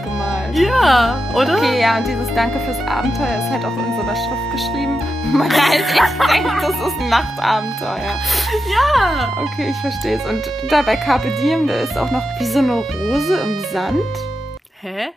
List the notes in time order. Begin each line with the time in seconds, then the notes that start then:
Already playing: C#3 G#3 C#4
0.06 C#2 F4 G#5
0.32 C#4
0.55 C3 G#5
0.81 A#2
1.05 G#1 G#2
1.30 G#2 C4
1.57 D#4
1.81 C4
2.05 G#1 G#4
2.29 D#4 F5
2.54 F#2
2.78 G#2 F#5
3.02 A#1 A#2 F3 A#3 C#4 F4 G#5
3.28 A#2 A#3
3.54 C#4 A#5
3.77 A#3 A#5
4.02 A#1 F4
4.27 C#4
4.52 A#3
4.76 C#4
5.01 D#2 D#3 G#5
5.25 D#3 D#4
5.50 F#4 F#5
5.75 D#4 F#5
5.99 D#2 F#4
6.24 F#4 F#5
6.48 D#4
6.74 F#4 A#5
6.98 C#2 G#5
7.23 C#3
7.50 G#5
7.97 C#2 G#5
8.46 A#5
8.96 G#1 C6
9.21 G#2
9.46 G#5
9.95 G#1
10.19 C#5
10.69 D#5
10.92 A#1 F5
11.17 A#2 C#5
11.67 D#5
11.90 A#1 F5
12.40 C#5
12.89 D#2 D#5
13.15 D#3
13.64 C#5
13.89 G#1 C5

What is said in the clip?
gemalt. Ja, oder? Okay, ja, und dieses Danke fürs Abenteuer ist halt auch in so einer Schrift geschrieben, wo man halt echt denkt, das ist ein Nachtabenteuer. Ja. Okay, ich verstehe es. Und da bei Carpe Diem, da ist auch noch wie so eine Rose im Sand. Hä?